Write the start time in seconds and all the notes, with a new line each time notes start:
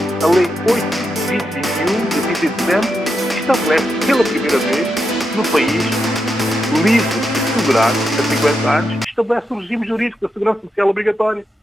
Already playing: G2 G3 B3 D4 G4, riser
0.09 closed hi-hat
0.21 G1 B3 D4 A4, open hi-hat
0.32 B3 D4 G4, snare, closed hi-hat
0.44 B3 D4, kick, closed hi-hat
0.56 closed hi-hat
0.67 G1 G2 G3 B3 D4 G4, snare, open hi-hat
0.80 G1, closed hi-hat
0.92 B3 D4 E4, kick, snare, closed hi-hat
1.04 closed hi-hat
1.16 G1 B3 D4 A4, open hi-hat
1.28 B3 D4 B4, closed hi-hat
1.40 B3 D4 B4, kick, closed hi-hat
1.52 closed hi-hat
1.63 G1 B3 D4 A4, snare, open hi-hat
1.75 closed hi-hat
1.86 G3 B3 E4 G4, kick, snare, closed hi-hat
1.99 closed hi-hat
2.11 E1 B3 E4 A4, snare, open hi-hat
2.23 B3 E4 G4, closed hi-hat
2.35 B3, kick, snare, closed hi-hat
2.47 closed hi-hat
2.58 E1 G3 B3 E4 G4, snare, open hi-hat
2.71 E1, closed hi-hat
2.82 B3 E4 F#4 D5, kick, snare, closed hi-hat
2.94 closed hi-hat
3.06 E1 B3 E4 A4 B4, snare, open hi-hat
3.18 B3 E4 B4, open hi-hat
3.30 kick, snare, closed hi-hat
3.42 closed hi-hat
3.54 E1 B3 E4 A4, snare, open hi-hat
3.66 closed hi-hat
3.77 G3 B3 E4 G4, kick, snare, closed hi-hat
3.90 closed hi-hat
4.01 E1 B3 E4 A4, snare, open hi-hat
4.13 B3 E4 G4 A4, closed hi-hat
4.25 B3 E4 G4, kick, snare, closed hi-hat
4.37 closed hi-hat
4.48 E1 G3 B3 E4 G4 B4, snare, open hi-hat
4.61 E1 D5, closed hi-hat
4.73 E4 F#4 D5, kick, snare, closed hi-hat
4.85 closed hi-hat
4.97 E1 B3 E4 A4, snare, open hi-hat
5.09 B3 E4 B4, closed hi-hat
5.21 B3, kick, snare, closed hi-hat
5.32 closed hi-hat
5.44 E1 B3 E4 A4, snare, open hi-hat
5.56 closed hi-hat
5.67 A2 A3 C4 E4 A4, kick, snare, closed hi-hat
5.80 snare, closed hi-hat
5.92 A1 C4 E4 B4, snare, open hi-hat
6.04 C4 E4 A4, snare, closed hi-hat
6.16 C4 E4 A4, kick, snare, closed hi-hat
6.28 snare, closed hi-hat
6.38 A1 A2 A3 C4 E4 A4, snare, open hi-hat
6.51 snare, closed hi-hat
6.63 C4 E4 G4, kick, snare, closed hi-hat
6.75 snare, closed hi-hat
6.87 A1 C4 E4 B4, snare, open hi-hat
6.99 C4 E4 C5, snare, open hi-hat
7.11 C4 E4 C5, kick, snare, closed hi-hat
7.23 snare, closed hi-hat
7.35 A1 C4 E4 B4, snare, open hi-hat
7.47 snare, closed hi-hat
7.58 A2 A3 C4 E4 A4, kick, snare, closed hi-hat
7.65 snare
7.71 snare, closed hi-hat
7.77 snare
7.82 A1 C4 E4 B4, snare, open hi-hat
7.88 snare
7.94 C4 E4 A4, snare, closed hi-hat
8.00 snare
8.06 C4 E4 A4, kick, snare, closed hi-hat
8.12 snare
8.18 snare, closed hi-hat
8.24 snare
8.29 A1 A2 A3 C4 E4 A4, snare, open hi-hat
8.36 snare
8.42 A1, snare, closed hi-hat
8.48 snare